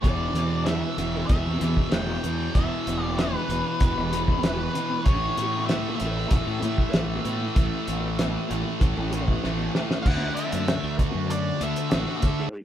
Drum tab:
CC |----------------|----------------|----------------|----------------|
HH |x-x-x-x-x-x-x-x-|x-x-x-x-x-x-x-x-|x-x-x-x-x-x-x-x-|x-x-x-x-x-x-----|
SD |----o-------o---|----o-------o---|----o-------o---|----o-------o-oo|
BD |o-------o--o----|o-------o--o----|o-------o--o----|o-------o--o----|

CC |x---------------|
HH |--xxx-x-x-xxx-x-|
SD |----o-------o---|
BD |o-----o-------o-|